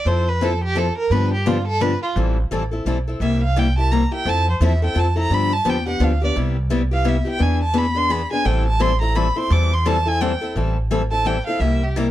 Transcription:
0.05 F2 F3 C4 E4 A4 C5
0.29 B4
0.41 F3 C4 E4 A4
0.64 G4
0.75 F3 C4 E4 A4
0.97 A#4
1.10 G2 D3 F3 B3 D4 G4 B4
1.34 G4
1.46 D3 F3 B3 D4 F4 G4
1.67 A4
1.80 D3 F3 B3 D4 G4 B4
2.02 F4
2.16 A1 E3 G3 C4 E4 A4
2.51 A1 E3 G3 C4 E4 A4
2.71 C4 E4 A4
2.85 B1 E3 G3 C4 E4 A4
3.08 C4 E4 A4
3.20 C2 C3 G3 A#3 E4 G4 E5
3.43 F5
3.56 C3 G3 A#3 E4 G4 G5
3.78 A#3 E4 G4 A5
3.92 C3 G3 A#3 E4 G4 A#5
4.11 A#3 E4 G4 G5
4.25 F2 F3 C4 E4 A4 A5
4.51 C5
4.60 E2 F3 C4 E4 A4 E5
4.82 C4 E4 A4 G5
4.95 F2 F3 C4 E4 A4 A5
5.16 C4 E4 A4 A#5
5.30 G2 D3 F3 B3 D4 G4 B5
5.53 A5
5.65 E2 D3 F3 B3 D4 G4
5.69 G5
5.86 B3 D4 G4 F#5
6.00 D2 D3 F3 B3 D4 G4 F5
6.21 B3 D4 G4 D5
6.36 C2 C3 G3 B3 E4 G4
6.70 C3 G3 B3 E4 G4
6.91 B3 E4 G4 F5
7.04 C3 G3 B3 E4 G4 E5
7.25 B3 E4 G4
7.30 G5
7.39 E2 E3 B3 D4 G#4 G#5
7.63 A5
7.74 E3 B3 D4 G#4
7.78 B5
7.95 B3 D4 G#4 C6
8.09 E3 B3 D4 G#4 B5
8.31 B3 D4 G#4 G#5
8.45 A1 E3 G3 C4 E4 A4 G5
8.67 A5
8.80 E3 G3 C4 E4 A4 C6
9.01 C4 E4 A4 A#5
9.15 E3 G3 C4 E4 A4 B5
9.36 C4 E4 A4 C6
9.50 E2 E3 G3 C4 E4 A4 D6
9.73 C6
9.86 E3 G3 C4 E4 A4 A5
10.06 C4 E4 A4 G#5
10.21 E3 G3 C4 E4 A4 G5
10.41 C4 E4 A4
10.56 A1 E3 G3 C4 E4 A4
10.91 E3 G3 C4 E4 A4
11.11 C4 E4 A4 A5
11.25 E3 G3 C4 E4 A4 G5
11.46 C4 E4 A4 F5
11.60 C2 C3 G3 A#3 E4 G4 E5
11.83 G4
11.96 C3 G3 A#3 E4 G4 A#4

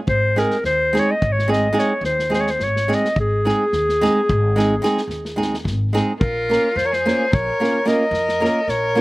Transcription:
0.07 G#1 C5, kick
0.36 G#3 C4 D#4 G#4 A#4, snare
0.51 snare
0.64 D#2 C5, snare
0.93 G#3 C4 D#4 G#4, snare
0.99 C#5
1.11 D#5
1.22 G#1, kick
1.32 C#5
1.39 snare
1.48 G#3 C4 D#4 G#4
1.52 D#5, snare
1.73 G#3 C4 D#4 G#4
1.79 C#5, snare
2.01 D#2 C5, snare
2.19 snare
2.30 G#3 C4 D#4 G#4, snare
2.35 C5
2.40 C#5
2.47 C5, snare
2.59 G#1, snare
2.63 C#5
2.76 snare
2.88 G#3 C4 D#4 G#4, snare
2.95 D#5
3.05 snare
3.16 G#1, kick
3.20 G#4
3.45 G#3 C4 D#4 G#4, snare
3.73 D#2, snare
3.89 snare
4.01 G#3 C4 D#4 G#4, snare
4.29 G#1, kick
4.56 G#3 C4 D#4 G#4, snare
4.82 G#3 C4 D#4 G#4, snare
4.98 snare
5.08 D#2, snare
5.25 snare
5.36 G#3 C4 D#4 G#4
5.42 snare
5.54 snare
5.64 G#1, kick, snare
5.93 G#3 C4 D#4 G#4, snare
6.20 A#1 F4 A#4, kick
6.49 A#3 C#4 F4 A#4, snare
6.76 F2 F4 C5, snare
6.85 A#4 C#5
6.91 G#4 C5, snare
7.06 A#3 C#4 F4 A#4, snare
7.31 A#1 A#4 C#5, kick
7.60 A#3 C#4 F4 A#4, snare
7.85 A#3 C#4 F4 A#4 D#5, snare
8.11 F2, snare
8.29 snare
8.40 A#3 C#4 F4 A#4
8.45 snare
8.68 A#1 A#4 C#5, snare
8.95 A#3 C#4 F4 A#4

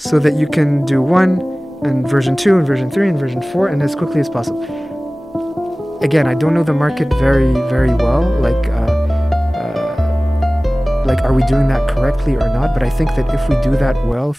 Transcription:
0.05 C3 E3 A3 B3 E4
0.27 C4
0.49 D4
0.82 E4
0.94 D4
1.16 C4
1.38 C4
1.82 C3 F3 D4
2.04 E4
2.26 F4
2.48 F4
2.70 D4
2.92 E4
3.36 F4
3.58 C3 C4 E4
3.80 D4
4.02 E4
4.36 F4
4.47 E4
4.69 D4
4.91 D4
5.35 D3 G#3 B3 E4
5.57 F4
5.79 G#4
6.01 G#4
6.23 E4
6.45 D4
6.67 C4
6.89 B3
7.11 A1 C3 E3 A3 E4 B4
7.33 C5
7.55 D5
7.78 A1
7.88 E5
7.99 D5
8.22 C5
8.43 C5
8.88 D2 C3 F3 D4 D5
9.10 E5
9.32 F5
9.54 F5
9.76 D5
9.98 D2 E5
10.42 F5
10.64 F1 F3 A3 E4 C5
10.86 D5
11.08 F2 E5
11.19 F1
11.30 F1
11.41 F5
11.53 E5
11.75 D5
11.97 D5
12.41 E1 D3 G#3 B3 E5
12.63 F5
12.85 G#5
13.07 G#5
13.29 E5
13.51 E1 D5
13.73 C5
13.95 B4

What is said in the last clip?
so that you can do one and version 2 and version 3 and version 4 and as quickly as possible. Again, I don't know the market very very well like uh, uh, like are we doing that correctly or not but i think that if we do that well